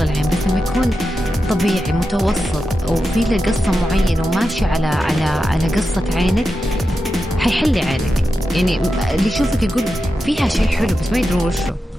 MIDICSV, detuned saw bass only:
0, 0, Header, 1, 2, 480
1, 0, Start_track
1, 0, Key_signature, 1, "minor"
1, 0, Tempo, 340909
1, 1890, Time_signature, 4, 2, 24, 8
1, 16464, End_track
2, 0, Start_track
2, 0, Title_t, "Detuned saw bass"
2, 0, Program_c, 0, 39
2, 0, Note_on_c, 0, 28, 99
2, 671, Note_off_c, 0, 28, 0
2, 690, Note_on_c, 0, 28, 95
2, 1391, Note_off_c, 0, 28, 0
2, 1649, Note_on_c, 0, 28, 97
2, 2110, Note_off_c, 0, 28, 0
2, 2609, Note_on_c, 0, 31, 99
2, 2830, Note_off_c, 0, 31, 0
2, 3810, Note_on_c, 0, 28, 101
2, 4511, Note_off_c, 0, 28, 0
2, 4530, Note_on_c, 0, 28, 97
2, 5231, Note_off_c, 0, 28, 0
2, 5490, Note_on_c, 0, 28, 97
2, 5951, Note_off_c, 0, 28, 0
2, 6450, Note_on_c, 0, 31, 96
2, 6671, Note_off_c, 0, 31, 0
2, 7650, Note_on_c, 0, 28, 100
2, 8351, Note_off_c, 0, 28, 0
2, 8370, Note_on_c, 0, 28, 98
2, 9071, Note_off_c, 0, 28, 0
2, 9330, Note_on_c, 0, 28, 95
2, 9791, Note_off_c, 0, 28, 0
2, 10290, Note_on_c, 0, 31, 96
2, 10511, Note_off_c, 0, 31, 0
2, 11250, Note_on_c, 0, 35, 96
2, 11471, Note_off_c, 0, 35, 0
2, 11490, Note_on_c, 0, 28, 96
2, 12191, Note_off_c, 0, 28, 0
2, 12209, Note_on_c, 0, 28, 97
2, 12910, Note_off_c, 0, 28, 0
2, 13169, Note_on_c, 0, 28, 99
2, 13631, Note_off_c, 0, 28, 0
2, 14130, Note_on_c, 0, 31, 98
2, 14351, Note_off_c, 0, 31, 0
2, 15330, Note_on_c, 0, 28, 101
2, 16031, Note_off_c, 0, 28, 0
2, 16050, Note_on_c, 0, 28, 99
2, 16464, Note_off_c, 0, 28, 0
2, 16464, End_track
0, 0, End_of_file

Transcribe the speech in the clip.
العين بس لما يكون طبيعي متوسط وفي له قصة معينة وماشي على على على قصة عينك حيحلي عينك. يعني اللي يشوفك يقول فيها شيء حلو بس ما يدرون وشه